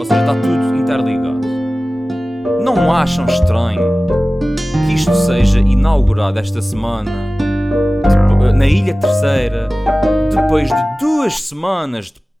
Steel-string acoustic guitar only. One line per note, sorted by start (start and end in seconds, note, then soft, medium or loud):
0.00 0.10 G4 medium
0.09 2.71 A2 medium
0.09 2.72 A3 soft
0.09 0.42 C4 soft
0.09 2.08 F4 soft
0.09 1.41 A4 medium
0.43 5.40 C4 soft
1.42 2.72 A4 medium
2.10 2.72 F4 soft
2.75 4.73 F3 medium
4.41 4.57 D4 soft
4.57 5.40 F4 soft
4.74 5.06 D#3 soft
5.07 5.40 F3 soft
5.40 8.04 G2 medium
7.06 8.01 F4 soft
7.39 8.01 D4 medium
8.05 10.69 G2 medium
9.70 10.65 A#4 medium
10.03 10.65 D#4 medium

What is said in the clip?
Ou seja, está tudo interligado. Não acham estranho que isto seja inaugurado esta semana eh, na Ilha Terceira, depois de duas semanas, de-